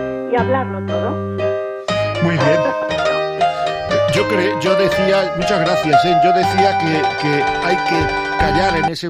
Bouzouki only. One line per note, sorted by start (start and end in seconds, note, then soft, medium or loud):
1.88 2.12 D#5 loud
2.15 2.40 D5 medium
2.40 2.90 C5 medium
2.91 2.97 D#5 medium
2.98 3.04 F5 medium
3.05 3.38 D#5 medium
3.41 3.64 F5 medium
3.66 3.90 D#5 medium
3.91 4.07 D5 medium
4.08 4.15 D5 medium
4.16 4.63 C5 medium
4.66 4.89 D5 medium
4.91 5.41 D5 medium
5.42 5.65 F5 medium
5.66 5.83 D#5 medium
5.83 5.91 G5 medium
5.93 6.43 F5 medium
6.43 6.49 G5 medium
6.51 6.57 G5 medium
6.58 6.64 G5 medium
6.65 6.71 G5 medium
6.72 6.78 G5 medium
6.80 6.85 G5 medium
6.86 6.93 G5 medium
6.95 7.01 G5 medium
7.03 7.09 G5 medium
7.10 7.17 G5 medium
7.18 7.24 G5 medium
7.25 7.32 G5 medium
7.33 7.39 G5 medium
7.40 7.46 G5 medium
7.47 7.53 G5 medium
7.55 7.61 G5 medium
7.62 7.69 G5 medium
7.70 7.77 G5 medium
7.78 7.85 G5 medium
7.86 7.92 G5 medium
7.94 8.00 G5 medium
8.01 8.08 G5 medium
8.09 8.15 G5 medium
8.17 8.23 G5 medium
8.25 8.31 G5 medium
8.32 8.38 G5 soft
8.39 8.45 G5 medium
8.48 8.53 G5 soft
8.55 8.61 G5 medium
8.62 8.68 G5 medium
8.69 8.75 G5 medium
8.76 8.82 G5 medium
8.83 8.88 G5 medium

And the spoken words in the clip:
y hablarlo todo. Muy bien. Yo creo, yo decía, muchas gracias, ¿eh? yo decía que, que hay que callar en ese